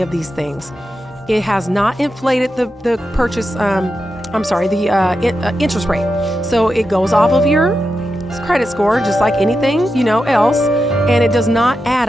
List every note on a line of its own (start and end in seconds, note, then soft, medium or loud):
0.00 0.73 C#2 medium
0.00 0.74 G#3 soft
0.00 0.67 C4 soft
0.00 0.77 F4 soft
0.00 2.21 C5 medium
0.00 0.78 C#5 medium
0.00 0.74 F5 medium
0.63 1.37 C2 medium
0.67 1.39 A#3 soft
0.67 1.43 C4 soft
0.72 1.46 G4 soft
0.72 2.96 F5 medium
1.39 2.97 C2 soft
1.39 2.98 A#3 soft
1.44 3.99 C4 soft
1.44 2.22 G4 soft
1.49 3.98 D#5 medium
2.22 3.33 D#4 medium
2.22 3.03 G4 soft
2.22 2.99 C5 medium
2.97 4.99 F1 medium
2.97 5.00 F2 medium
2.97 5.06 G#4 medium
2.97 5.00 C5 medium
2.97 3.82 F5 loud
3.34 4.32 D#4 medium
3.67 4.68 G#3 medium
3.67 3.97 G5 medium
3.84 4.13 F5 medium
3.99 7.90 C4 soft
3.99 7.02 D#5 medium
4.33 5.36 D#4 medium
4.33 5.49 D5 medium
4.69 5.06 G#3 medium
5.00 7.02 F1 medium
5.00 7.03 F2 medium
5.00 5.69 F4 medium
5.00 5.70 G4 medium
5.00 6.00 C5 loud
5.37 6.35 D#4 medium
5.69 6.70 G3 medium
5.69 9.61 F4 medium
5.69 7.05 G4 medium
5.69 7.04 A#4 medium
5.84 6.14 D5 medium
6.01 7.03 A#3 medium
6.01 8.31 C5 medium
6.37 7.04 D#4 medium
6.71 10.61 G3 medium
7.03 8.98 F1 medium
7.03 8.99 F2 medium
7.03 7.34 G4 medium
7.03 8.30 G#4 medium
7.03 8.12 D5 loud
7.35 8.29 G4 medium
7.65 8.61 G#3 medium
7.65 8.75 D#5 medium
7.98 9.94 C4 medium
8.30 10.26 G4 medium
8.30 8.98 G#4 medium
8.30 8.95 C5 medium
8.30 9.94 F5 loud
8.63 8.98 G#3 medium
8.94 10.94 A#1 medium
8.94 10.42 C5 medium
8.94 10.25 D5 medium
8.94 11.96 G5 loud
9.28 10.26 D4 medium
9.62 10.58 A#3 medium
9.95 11.21 C4 medium
9.95 10.22 F5 loud
10.10 10.38 D#5 medium
10.26 11.96 D4 medium
10.26 11.96 G4 medium
10.26 11.96 A#4 medium
10.26 10.58 D5 loud
10.43 10.71 C5 loud
10.59 11.96 A#3 medium
10.59 10.87 D5 loud
10.76 11.04 D#5 loud
10.89 11.96 G1 medium
10.89 11.96 G2 loud
10.89 11.96 C5 medium
10.89 11.96 D5 medium
10.89 11.96 F5 loud
11.23 11.87 C4 medium
11.57 11.96 A3 medium
11.89 11.96 C4 medium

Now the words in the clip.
of these things. It has not inflated the, the purchase, um, I'm sorry, the uh, in, uh, interest rate. So it goes off of your credit score, just like anything, you know, else. And it does not add